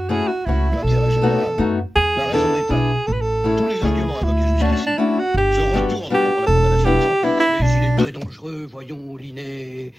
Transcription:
Already playing: upright bass F#2, alto saxophone F#4
0.09 steel-string acoustic guitar A3 C#4 E4 F#4, alto saxophone G#4
0.28 alto saxophone F#4
0.45 upright bass C#2, steel-string acoustic guitar A3 C#4 E4 F#4, alto saxophone E4
0.83 upright bass B1, alto saxophone A4
1.22 steel-string acoustic guitar A3 B3 D#4 F#4
1.58 upright bass F#2, steel-string acoustic guitar A3 B3 D#4 F#4
1.96 upright bass E2, alto saxophone G#4
2.32 steel-string acoustic guitar B3 D4 E4 G#4, alto saxophone A4
2.69 upright bass B1, steel-string acoustic guitar B3 D4 E4 G#4, alto saxophone G#4
3.07 upright bass A1, alto saxophone A4
3.13 alto saxophone B4
3.21 alto saxophone A4
3.44 steel-string acoustic guitar A3 C#4 E4 G#4
3.82 upright bass C#2, steel-string acoustic guitar A3 C#4 E4 G#4, alto saxophone G#4
4.21 upright bass D2, alto saxophone E4
4.60 steel-string acoustic guitar A3 C#4 D4 F#4, alto saxophone D4
4.72 alto saxophone D4
4.86 alto saxophone D4
4.98 steel-string acoustic guitar A3 C#4 D4 F#4, alto saxophone E4
5.19 alto saxophone F#4
5.34 upright bass G1, alto saxophone G4
5.74 steel-string acoustic guitar G3 B3 D4 F#4
6.10 steel-string acoustic guitar G3 B3 D4 F#4, alto saxophone G4
6.47 upright bass E1, alto saxophone A4
6.84 steel-string acoustic guitar G3 B3 D4 E4, alto saxophone G4
7.23 steel-string acoustic guitar G3 B3 D4 E4, alto saxophone E4
7.40 alto saxophone E4
7.60 upright bass B1, alto saxophone D4
7.97 steel-string acoustic guitar A3 B3 D4 F#4, alto saxophone F#4

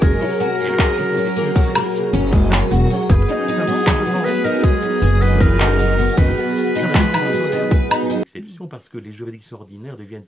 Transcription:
Already playing: analog synth pad F#3 F#4 G#4 A#4
0.02 upright bass F#1, twelve-string acoustic guitar G#3, clarinet A#4, kick, cabasa
0.21 twelve-string acoustic guitar C#4, cabasa
0.40 twelve-string acoustic guitar F#4, cabasa
0.60 twelve-string acoustic guitar F#3, cabasa
0.79 twelve-string acoustic guitar G#4, kick, clap, cabasa
0.98 twelve-string acoustic guitar C#4, cabasa
1.17 twelve-string acoustic guitar C#4, cabasa
1.36 twelve-string acoustic guitar A#3, cabasa
1.56 twelve-string acoustic guitar F#3, kick, cabasa
1.75 twelve-string acoustic guitar A#3, cabasa, low woodblock
1.96 cabasa
2.13 upright bass F#1, twelve-string acoustic guitar C#4, cabasa
2.33 twelve-string acoustic guitar G#3, kick, cabasa
2.52 twelve-string acoustic guitar C#4, clap, cabasa
2.71 upright bass E1, twelve-string acoustic guitar F#4, cabasa
2.90 twelve-string acoustic guitar F#3, cabasa
3.09 upright bass F#1, analog synth pad B3 F#4 G#4, clarinet G#4, twelve-string acoustic guitar B4, kick, cabasa
3.29 twelve-string acoustic guitar D#4, cabasa
3.48 twelve-string acoustic guitar D#4, cabasa
3.67 twelve-string acoustic guitar B3, cabasa
3.87 twelve-string acoustic guitar D#3, kick, clap, cabasa
4.06 twelve-string acoustic guitar B3, cabasa
4.25 clarinet B4, cabasa
4.44 twelve-string acoustic guitar D#4, clarinet A#4, cabasa
4.63 twelve-string acoustic guitar G#3, clarinet G#4, kick, cabasa
4.83 twelve-string acoustic guitar D#4, cabasa
5.02 upright bass F#1, twelve-string acoustic guitar G#4, cabasa
5.21 twelve-string acoustic guitar D#3, clarinet B4, cabasa
5.40 clarinet A#4, twelve-string acoustic guitar B4, kick, cabasa
5.60 twelve-string acoustic guitar D#4, clap, cabasa
5.79 twelve-string acoustic guitar D#4, cabasa
5.98 twelve-string acoustic guitar B3, cabasa
6.17 upright bass F#1, twelve-string acoustic guitar D#3, clarinet B4, kick, cabasa
6.37 twelve-string acoustic guitar B3, cabasa
6.57 cabasa
6.75 twelve-string acoustic guitar D#4, cabasa
6.94 twelve-string acoustic guitar G#3, kick, clap, cabasa
7.14 twelve-string acoustic guitar D#4, cabasa, low woodblock
7.33 twelve-string acoustic guitar G#4, cabasa
7.52 twelve-string acoustic guitar D#3, cabasa
7.71 twelve-string acoustic guitar B4, kick, cabasa
7.91 twelve-string acoustic guitar D#4, cabasa, low woodblock
8.10 twelve-string acoustic guitar D#3, cabasa

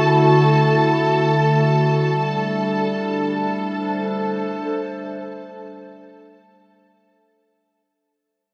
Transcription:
Already playing: ambient pad D3 A3 E4 F#4, harmonium A3, violin section A4 A5
2.00 ambient pad G3
2.19 ambient pad D4 A4
3.57 ambient pad C5

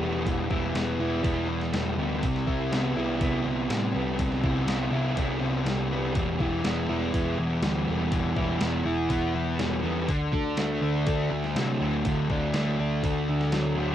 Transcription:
Already playing: distorted electric guitar E3 G3 E4
0.00 picked electric bass E1, distorted electric guitar B3
0.26 picked electric bass E1, distorted electric guitar E3, kick, open hi-hat
0.50 picked electric bass E1, distorted electric guitar E4, kick
0.74 picked electric bass E1, distorted electric guitar B3, snare, open hi-hat
0.99 picked electric bass E1, distorted electric guitar E4
1.24 picked electric bass E1, distorted electric guitar B3, kick, open hi-hat
1.49 distorted electric guitar E3
1.61 snare
1.73 picked electric bass E1, distorted electric guitar G3, snare, open hi-hat
1.98 picked electric bass D2, distorted electric guitar B3
2.22 picked electric bass C2, distorted electric guitar C3, kick, open hi-hat
2.36 snare
2.46 picked electric bass C2, distorted electric guitar E4, kick
2.71 picked electric bass C2, distorted electric guitar B3, snare, open hi-hat
2.96 picked electric bass C2, distorted electric guitar E4
3.20 picked electric bass C2, distorted electric guitar B3, kick, open hi-hat
3.45 picked electric bass C2, distorted electric guitar C3
3.70 picked electric bass A2, distorted electric guitar G3, snare, open hi-hat
3.94 picked electric bass C2, distorted electric guitar B3
4.19 picked electric bass C2, distorted electric guitar C3, kick, open hi-hat
4.32 snare
4.43 picked electric bass C2, distorted electric guitar E4, kick
4.67 picked electric bass C2, distorted electric guitar B3, snare, open hi-hat
4.91 picked electric bass C2, distorted electric guitar E4
5.16 picked electric bass C2, distorted electric guitar B3, kick, open hi-hat
5.40 distorted electric guitar C3
5.65 picked electric bass C2, distorted electric guitar G3, snare, open hi-hat
5.91 picked electric bass C2, distorted electric guitar B3
6.15 picked electric bass E1, distorted electric guitar E3, kick, open hi-hat
6.40 picked electric bass E1, distorted electric guitar E4, kick
6.64 picked electric bass E1, distorted electric guitar B3, snare, open hi-hat
6.89 picked electric bass E1, distorted electric guitar E4
7.13 picked electric bass E1, distorted electric guitar B3, kick, open hi-hat
7.38 picked electric bass E1, distorted electric guitar E3
7.62 picked electric bass D2, distorted electric guitar G3, snare, open hi-hat
7.87 picked electric bass E1, distorted electric guitar B3
8.11 picked electric bass E1, distorted electric guitar E3, kick, open hi-hat
8.36 picked electric bass E1, distorted electric guitar E4, kick
8.61 picked electric bass E1, distorted electric guitar B3, snare, open hi-hat
8.85 picked electric bass E1, distorted electric guitar E4
9.10 picked electric bass E1, distorted electric guitar B3, kick, open hi-hat
9.34 distorted electric guitar E3
9.59 picked electric bass E1, distorted electric guitar G3, snare, open hi-hat
9.83 picked electric bass E2, distorted electric guitar B3
10.08 picked electric bass D2, distorted electric guitar D3, kick, open hi-hat
10.32 picked electric bass D2, distorted electric guitar D4, kick
10.57 picked electric bass D2, distorted electric guitar A3, snare, open hi-hat
10.82 picked electric bass D2, distorted electric guitar D4
11.06 picked electric bass D2, distorted electric guitar A3, kick, open hi-hat
11.31 picked electric bass D2, distorted electric guitar D3
11.44 snare
11.55 picked electric bass C3, distorted electric guitar F#3, snare, open hi-hat
11.80 picked electric bass D2, distorted electric guitar A3
12.05 picked electric bass D2, distorted electric guitar D3, kick, open hi-hat
12.29 picked electric bass D2, distorted electric guitar D4, kick
12.54 picked electric bass D2, distorted electric guitar A3, snare, open hi-hat
12.79 picked electric bass D2, distorted electric guitar D4
13.03 picked electric bass D2, distorted electric guitar A3, kick, open hi-hat
13.29 distorted electric guitar D3
13.41 snare
13.52 picked electric bass D2, distorted electric guitar F#3, snare, open hi-hat
13.76 picked electric bass D2, distorted electric guitar A3

